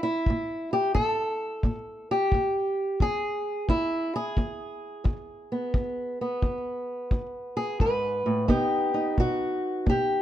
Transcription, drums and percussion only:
0.26 kick
0.95 kick
1.63 kick
2.32 kick
3.00 kick
3.69 kick
4.37 kick
5.05 kick
5.74 kick
6.42 kick
7.11 kick
7.80 kick
8.49 kick
9.18 kick
9.87 kick

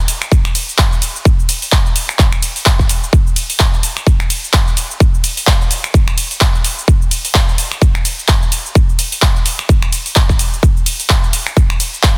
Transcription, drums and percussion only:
0.08 open hi-hat, ride, shaker
0.22 finger snap, shaker
0.32 kick, shaker
0.45 finger snap, shaker
0.55 open hi-hat, ride, shaker
0.69 shaker
0.78 kick, clap, shaker
0.93 shaker
1.02 open hi-hat, ride, shaker
1.16 shaker
1.25 kick, shaker
1.39 shaker
1.49 open hi-hat, ride, shaker
1.62 open hi-hat, shaker
1.72 kick, clap, shaker
1.86 shaker
1.96 open hi-hat, ride, shaker
2.09 finger snap, shaker
2.19 kick, clap, shaker
2.33 finger snap, shaker
2.42 open hi-hat, ride, shaker
2.56 open hi-hat, shaker
2.66 kick, clap, shaker
2.79 kick, shaker
2.89 open hi-hat, ride, shaker
3.03 shaker
3.13 kick, shaker
3.27 shaker
3.36 open hi-hat, ride, shaker
3.50 open hi-hat, shaker
3.60 kick, clap, shaker
3.74 shaker
3.83 open hi-hat, ride, shaker
3.97 finger snap, shaker
4.07 kick, shaker
4.20 finger snap, shaker
4.30 open hi-hat, ride, shaker
4.44 shaker
4.53 kick, clap, shaker
4.68 shaker
4.77 open hi-hat, ride, shaker
4.91 shaker
5.00 kick, shaker
5.14 shaker
5.24 open hi-hat, ride, shaker
5.37 open hi-hat, shaker
5.47 kick, clap, shaker
5.61 shaker
5.71 open hi-hat, ride, shaker
5.84 finger snap, shaker
5.94 kick, shaker
6.08 finger snap, shaker
6.18 open hi-hat, ride, shaker
6.31 open hi-hat, shaker
6.41 kick, clap, shaker
6.55 shaker
6.64 open hi-hat, ride, shaker
6.79 shaker
6.88 kick, shaker
7.02 shaker
7.11 open hi-hat, ride, shaker
7.25 open hi-hat, shaker
7.35 kick, clap, shaker
7.49 shaker
7.58 open hi-hat, ride, shaker
7.72 finger snap, shaker
7.82 kick, shaker
7.95 finger snap, shaker
8.05 open hi-hat, ride, shaker
8.19 shaker
8.28 kick, clap, shaker
8.43 shaker
8.52 open hi-hat, ride, shaker
8.66 shaker
8.75 kick, shaker
8.89 shaker
8.99 open hi-hat, ride, shaker
9.12 open hi-hat, shaker
9.22 kick, clap, shaker
9.36 shaker
9.46 open hi-hat, ride, shaker
9.59 finger snap, shaker
9.69 kick, shaker
9.82 finger snap, shaker
9.92 open hi-hat, ride, shaker
10.06 open hi-hat, shaker
10.16 kick, clap, shaker
10.29 kick, shaker
10.39 open hi-hat, ride, shaker
10.53 shaker
10.63 kick, shaker
10.77 shaker
10.86 open hi-hat, ride, shaker
11.00 open hi-hat, shaker
11.10 kick, clap, shaker
11.24 shaker
11.33 open hi-hat, ride, shaker
11.47 finger snap, shaker
11.57 kick, shaker
11.70 finger snap, shaker
11.80 open hi-hat, ride, shaker
11.94 shaker
12.03 kick, clap, shaker

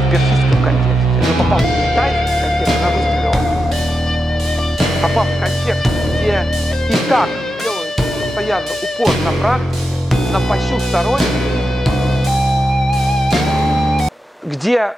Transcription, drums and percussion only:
0.14 crash
0.53 kick
1.22 snare
1.39 floor tom
1.59 kick, crash
2.27 open hi-hat
2.65 snare, open hi-hat
3.33 kick, open hi-hat
3.72 open hi-hat
4.40 open hi-hat
4.78 snare, open hi-hat
5.46 open hi-hat
5.85 kick, open hi-hat
6.53 open hi-hat
6.92 snare, open hi-hat
7.60 open hi-hat
7.98 kick, open hi-hat
8.66 open hi-hat
9.05 snare, open hi-hat
9.73 open hi-hat
10.11 kick, open hi-hat
10.79 open hi-hat
11.18 snare, open hi-hat
11.86 kick, open hi-hat
12.24 open hi-hat
12.93 open hi-hat
13.31 snare, open hi-hat
13.99 open hi-hat

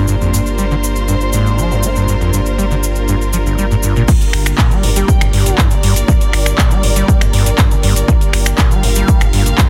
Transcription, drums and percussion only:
0.08 cabasa
0.21 cabasa
0.34 cabasa
0.46 cabasa
0.58 cabasa
0.71 cabasa
0.84 cabasa
0.96 cabasa
1.08 cabasa
1.21 cabasa
1.33 cabasa
1.46 cabasa
1.58 cabasa
1.72 cabasa
1.83 cabasa
1.96 cabasa
2.08 cabasa
2.21 cabasa
2.33 cabasa
2.46 cabasa
2.59 cabasa
2.71 cabasa
2.83 cabasa
2.96 cabasa
3.08 cabasa
3.22 cabasa
3.33 cabasa
3.46 cabasa
3.58 cabasa
3.71 cabasa
3.83 cabasa
3.96 cabasa
4.08 kick, crash, cabasa
4.21 closed hi-hat, cabasa
4.33 finger snap, open hi-hat
4.46 finger snap, closed hi-hat, cabasa
4.58 kick, clap, cabasa
4.71 closed hi-hat, cabasa
4.83 open hi-hat
4.96 closed hi-hat, cabasa
5.08 kick, cabasa
5.21 finger snap, closed hi-hat, cabasa
5.33 open hi-hat
5.46 closed hi-hat, cabasa
5.58 kick, clap, cabasa
5.71 closed hi-hat, cabasa
5.83 open hi-hat
5.96 closed hi-hat, cabasa
6.08 kick, cabasa
6.21 closed hi-hat, cabasa
6.33 finger snap, open hi-hat
6.46 finger snap, closed hi-hat, cabasa
6.58 kick, clap, cabasa
6.71 closed hi-hat, cabasa
6.83 open hi-hat
6.96 closed hi-hat, cabasa
7.08 kick, cabasa
7.21 finger snap, closed hi-hat, cabasa
7.33 open hi-hat
7.46 closed hi-hat, cabasa
7.58 kick, clap, cabasa
7.71 closed hi-hat, cabasa
7.83 open hi-hat
7.96 closed hi-hat, cabasa
8.08 kick, cabasa
8.21 closed hi-hat, cabasa
8.33 finger snap, open hi-hat
8.46 finger snap, cabasa
8.58 kick, clap, cabasa
8.71 closed hi-hat, cabasa
8.83 open hi-hat
8.95 closed hi-hat, cabasa
9.08 kick, cabasa
9.21 finger snap, closed hi-hat, cabasa
9.33 open hi-hat
9.46 closed hi-hat, cabasa
9.58 kick, clap, cabasa

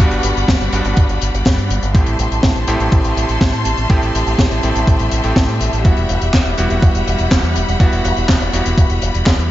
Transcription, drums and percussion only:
0.11 closed hi-hat
0.23 closed hi-hat
0.37 closed hi-hat
0.48 kick, snare, closed hi-hat
0.60 closed hi-hat
0.73 closed hi-hat
0.85 closed hi-hat
0.97 kick, closed hi-hat
1.09 closed hi-hat
1.21 closed hi-hat
1.34 closed hi-hat
1.45 kick, snare, closed hi-hat
1.58 closed hi-hat
1.70 closed hi-hat
1.83 closed hi-hat
1.95 kick, closed hi-hat
2.06 closed hi-hat
2.19 closed hi-hat
2.32 closed hi-hat
2.43 kick, snare, closed hi-hat
2.55 closed hi-hat
2.67 closed hi-hat
2.80 closed hi-hat
2.92 kick, closed hi-hat
3.04 closed hi-hat
3.17 closed hi-hat
3.29 closed hi-hat
3.41 kick, snare, closed hi-hat
3.53 closed hi-hat
3.65 closed hi-hat
3.78 closed hi-hat
3.89 kick, closed hi-hat
4.02 closed hi-hat
4.15 closed hi-hat
4.27 closed hi-hat
4.39 kick, snare, closed hi-hat
4.51 closed hi-hat
4.63 closed hi-hat
4.76 closed hi-hat
4.87 kick, closed hi-hat
4.99 closed hi-hat
5.11 closed hi-hat
5.24 closed hi-hat
5.36 kick, snare, closed hi-hat
5.49 closed hi-hat
5.61 closed hi-hat
5.73 closed hi-hat
5.85 kick, closed hi-hat
5.97 closed hi-hat
6.09 closed hi-hat
6.22 closed hi-hat
6.33 kick, snare, clap, closed hi-hat
6.45 closed hi-hat
6.58 closed hi-hat
6.70 closed hi-hat
6.82 kick, closed hi-hat
6.95 closed hi-hat
7.07 closed hi-hat
7.18 closed hi-hat
7.31 kick, snare, clap, closed hi-hat
7.44 closed hi-hat
7.56 closed hi-hat
7.68 closed hi-hat
7.80 kick, closed hi-hat
7.93 closed hi-hat
8.05 closed hi-hat
8.17 closed hi-hat
8.29 kick, snare, clap, closed hi-hat
8.40 closed hi-hat
8.53 closed hi-hat
8.66 closed hi-hat
8.78 kick, closed hi-hat
8.90 closed hi-hat
9.02 closed hi-hat
9.14 closed hi-hat
9.26 kick, snare, clap, closed hi-hat
9.39 closed hi-hat

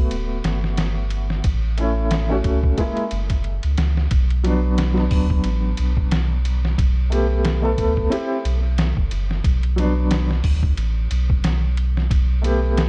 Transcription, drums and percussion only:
0.11 ride
0.44 snare, ride
0.64 snare
0.77 snare, ride
1.10 ride
1.30 snare
1.44 kick, ride
1.78 ride
2.11 snare, ride
2.44 kick, ride
2.63 kick
2.78 kick, ride
2.97 ride
3.11 ride
3.30 kick, ride
3.44 ride
3.63 ride
3.78 snare, ride
3.97 snare
4.11 kick, ride
4.30 ride
4.45 ride
4.78 snare, ride
4.98 snare
5.11 kick, open hi-hat
5.30 kick
5.44 ride
5.77 ride
5.97 kick
6.11 snare, ride
6.45 ride
6.65 snare
6.78 kick, ride
7.12 ride
7.45 snare, ride
7.78 kick, ride
7.97 kick
8.12 ride
8.45 ride
8.78 snare, ride
8.97 kick
9.11 ride
9.31 snare
9.44 kick, ride
9.63 ride
9.78 ride
10.11 snare, ride
10.31 snare
10.44 kick, open hi-hat
10.63 kick
10.77 ride
11.11 ride
11.30 kick
11.44 snare, ride
11.77 ride
11.97 snare
12.11 kick, ride
12.44 ride
12.78 snare, ride

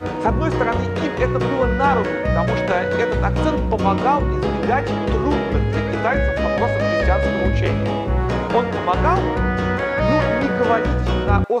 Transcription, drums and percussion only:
0.06 davul high
0.17 davul high
0.27 davul low
0.52 davul high
0.62 davul high
0.72 davul high
0.96 davul high
1.07 davul high
1.17 davul high, davul low
1.41 davul high
1.62 davul low
1.84 davul high
2.05 davul high
2.25 davul low
2.48 davul high
2.59 davul high
2.68 davul high
2.80 davul high
2.91 davul high
3.03 davul high
3.12 davul high, davul low
3.36 davul high
3.57 davul low
3.79 davul high
3.98 davul high
4.19 davul low
4.43 davul high
4.53 davul high
4.63 davul high
4.75 davul high
4.87 davul high
4.97 davul high
5.07 davul high, davul low
5.31 davul high
5.52 davul low
5.74 davul high
5.93 davul high
6.15 davul low
6.26 davul high
6.37 davul high
6.48 davul high
6.58 davul high
6.69 davul high
6.80 davul high
6.91 davul high
7.00 davul high, davul low
7.23 davul high
7.44 davul low
7.66 davul high
7.86 davul high
8.07 davul low
8.30 davul high
8.40 davul high
8.50 davul high
8.61 davul high
8.73 davul high
8.83 davul high
8.94 davul high, davul low
9.16 davul high
9.36 davul low
9.59 davul high
9.79 davul high
9.99 davul low
10.22 davul high
10.32 davul high
10.41 davul high
10.53 davul high
10.64 davul high
10.75 davul high
10.85 davul high, davul low
11.07 davul high
11.27 davul low

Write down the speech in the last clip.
с одной стороны, им это было на руку, потому что этот акцент помогал избегать трудных для китайцев вопросов христианского учения. Он помогал ну, не говорить на,